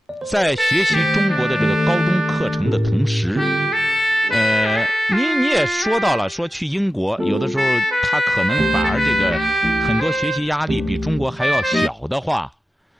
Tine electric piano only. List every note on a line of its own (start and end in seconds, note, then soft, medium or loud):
0.09 0.21 D5 medium
0.21 0.43 C5 medium
0.44 0.77 B4 medium
0.90 1.59 D#3 medium
0.90 1.59 A3 medium
0.90 1.59 D4 medium
0.90 1.60 G4 medium
0.90 1.00 A#4 soft
0.98 1.94 C5 medium
1.60 2.60 D#3 medium
1.60 2.60 A3 medium
1.60 2.61 D4 medium
1.60 2.61 G4 medium
1.60 2.61 A4 medium
2.64 3.18 A2 medium
2.64 3.18 C#4 medium
2.64 3.19 E4 medium
2.64 3.19 G4 medium
2.64 2.75 A4 medium
2.73 3.23 A#4 medium
3.35 3.63 D3 medium
3.35 3.63 G3 medium
3.35 3.63 C4 medium
3.35 3.63 F4 medium
3.35 3.64 A4 medium
7.18 7.46 G3 medium
7.18 7.47 C4 medium
7.18 7.47 F4 medium
7.18 7.47 A4 medium
8.58 9.46 C2 medium
8.58 9.46 E3 medium
8.58 9.47 A3 medium
8.58 9.47 D4 medium
8.58 9.47 G4 medium
9.63 9.91 C2 medium
9.63 9.91 E3 medium
9.63 9.91 A3 medium
9.63 9.91 D4 medium
9.63 9.92 E4 medium
10.67 11.21 C2 medium
10.67 11.21 E3 medium
10.67 11.21 A3 medium
10.67 11.22 D4 medium
10.67 11.22 G4 medium
11.72 11.88 F3 medium
11.72 11.88 A#3 medium
11.72 11.88 D#4 medium
11.72 11.88 G4 medium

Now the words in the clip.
在学习中国的这个高中课程的同时，呃，你你也说到了，说去英国，有的时候他可能反而这个很多学习压力比中国还要小的话，